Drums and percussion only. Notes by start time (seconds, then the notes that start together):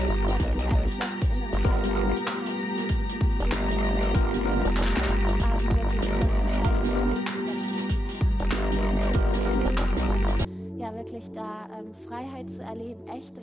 0.09 shaker
0.28 cross-stick, closed hi-hat, shaker
0.40 kick, closed hi-hat, shaker
0.59 closed hi-hat
0.71 kick, shaker
0.91 closed hi-hat, shaker
1.02 clap, closed hi-hat, shaker
1.22 kick, closed hi-hat
1.34 shaker
1.53 closed hi-hat, shaker
1.65 kick, closed hi-hat, shaker
1.83 cross-stick, closed hi-hat
1.95 shaker
2.15 closed hi-hat, shaker
2.26 clap, closed hi-hat, shaker
2.46 cross-stick, closed hi-hat
2.58 shaker
2.77 cross-stick, closed hi-hat, shaker
2.89 kick, closed hi-hat, shaker
3.09 closed hi-hat
3.20 kick, shaker
3.39 closed hi-hat, shaker
3.52 clap, closed hi-hat, shaker
3.71 closed hi-hat
3.83 shaker
4.03 closed hi-hat, shaker
4.14 kick, closed hi-hat, shaker
4.33 cross-stick, closed hi-hat
4.46 shaker
4.65 closed hi-hat, shaker
4.77 clap, closed hi-hat, shaker
4.83 clap
4.87 clap
4.96 cross-stick, clap, closed hi-hat
5.04 clap
5.09 shaker
5.28 closed hi-hat, shaker
5.39 kick, closed hi-hat, shaker
5.59 closed hi-hat
5.71 kick, shaker
5.89 closed hi-hat, shaker
6.02 closed hi-hat, shaker
6.21 kick, closed hi-hat
6.34 shaker
6.53 closed hi-hat, shaker
6.64 kick, closed hi-hat, shaker
6.84 cross-stick, closed hi-hat
6.96 shaker
7.15 closed hi-hat, shaker
7.27 clap, closed hi-hat, shaker
7.46 cross-stick, closed hi-hat
7.49 closed hi-hat
7.52 closed hi-hat
7.55 closed hi-hat
7.58 closed hi-hat, shaker
7.63 closed hi-hat
7.68 closed hi-hat
7.73 closed hi-hat
7.78 cross-stick, closed hi-hat, shaker
7.89 kick, closed hi-hat, shaker
8.09 closed hi-hat
8.11 closed hi-hat
8.14 closed hi-hat
8.17 kick, closed hi-hat, shaker
8.39 closed hi-hat, shaker
8.51 clap, closed hi-hat, shaker
8.72 closed hi-hat
8.83 shaker
9.02 closed hi-hat, shaker
9.13 kick, closed hi-hat, shaker
9.33 cross-stick, closed hi-hat
9.42 closed hi-hat
9.47 shaker
9.52 closed hi-hat
9.66 closed hi-hat, shaker
9.77 clap, closed hi-hat, shaker
9.97 cross-stick, closed hi-hat
10.08 shaker
10.28 cross-stick, closed hi-hat, shaker
10.39 kick, snare, closed hi-hat, shaker